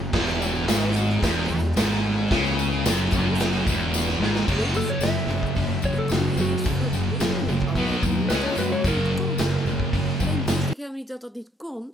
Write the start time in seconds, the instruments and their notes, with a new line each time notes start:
0.13 fingered electric bass E1, distorted electric guitar E2, kick, snare, crash
0.28 tambourine
0.42 tambourine
0.67 fingered electric bass G#1, distorted electric guitar G#2, snare, open hi-hat, tambourine
0.96 tambourine
1.23 fingered electric bass E1, distorted electric guitar E2, kick, snare, open hi-hat, tambourine
1.50 fingered electric bass E1, distorted electric guitar E2
1.76 fingered electric bass G#1, distorted electric guitar G#2, snare, open hi-hat, tambourine
1.92 tambourine
2.31 fingered electric bass C#2, distorted electric guitar C#3, kick, snare, open hi-hat, tambourine
2.46 tambourine
2.59 tambourine
2.72 tambourine
2.84 fingered electric bass F#1, distorted electric guitar F#2, snare, open hi-hat, tambourine
2.99 tambourine
3.12 fingered electric bass F#1, distorted electric guitar F#2, kick, tambourine
3.40 snare, open hi-hat, tambourine
3.53 tambourine
3.67 fingered electric bass E1, distorted electric guitar E2, kick, tambourine
3.94 snare, tambourine
4.08 snare, tambourine
4.20 fingered electric bass G#1, distorted electric guitar G#2, snare
4.35 snare, tambourine
4.47 fingered electric bass F#1, distorted electric guitar F#2 C#3 F#3, kick, crash, tambourine
4.74 distorted electric guitar F#2 C#3, electric slide guitar A4, tambourine
4.90 electric slide guitar C#5
4.99 fingered electric bass F#1, distorted electric guitar F#2 C#3, electric slide guitar E5, open hi-hat, tambourine
5.04 snare
5.27 fingered electric bass F#1, distorted electric guitar F#2 C#3, tambourine
5.43 kick
5.55 fingered electric bass F#1, distorted electric guitar F#2 C#3, kick, open hi-hat, tambourine
5.82 fingered electric bass F#1, distorted electric guitar F#2 C#3, electric slide guitar C#5, kick, tambourine
5.98 electric slide guitar A4
6.09 fingered electric bass F#1, distorted electric guitar F#2 C#3, snare, open hi-hat, tambourine
6.13 electric slide guitar F#4
6.36 fingered electric bass F#1, distorted electric guitar F#2 C#3, tambourine
6.41 electric slide guitar F#4
6.64 fingered electric bass F#1, distorted electric guitar F#2 C#3, kick, open hi-hat, tambourine
6.91 fingered electric bass F#1, distorted electric guitar F#2 C#3, tambourine
7.20 fingered electric bass F#1, distorted electric guitar F#2 C#3, snare, open hi-hat, tambourine
7.47 fingered electric bass F#1, distorted electric guitar F#2 C#3, tambourine
7.62 kick
7.75 fingered electric bass B1, distorted electric guitar B2 F#3 B3, kick, open hi-hat, tambourine
8.03 fingered electric bass D#2, distorted electric guitar B2 F#3, kick, tambourine
8.29 fingered electric bass C#2, distorted electric guitar C#3 G#3 C#4, electric slide guitar B4, snare, open hi-hat, tambourine
8.43 electric slide guitar C#5
8.56 fingered electric bass F#2, distorted electric guitar C#3 G#3, electric slide guitar B4, tambourine
8.72 electric slide guitar C#5
8.84 fingered electric bass F#1, distorted electric guitar F#2 C#3 F#3, electric slide guitar A#4, kick, open hi-hat, tambourine
9.13 distorted electric guitar F#2 C#3
9.38 fingered electric bass F#1, distorted electric guitar F#2 C#3, snare, open hi-hat, tambourine
9.65 fingered electric bass F#1, distorted electric guitar F#2 C#3, tambourine
9.80 kick
9.93 fingered electric bass F#1, distorted electric guitar F#2 C#3, kick, open hi-hat, tambourine
10.20 fingered electric bass F#1, distorted electric guitar F#2 C#3, kick, tambourine
10.46 fingered electric bass F#1, distorted electric guitar F#2 C#3, snare, open hi-hat, tambourine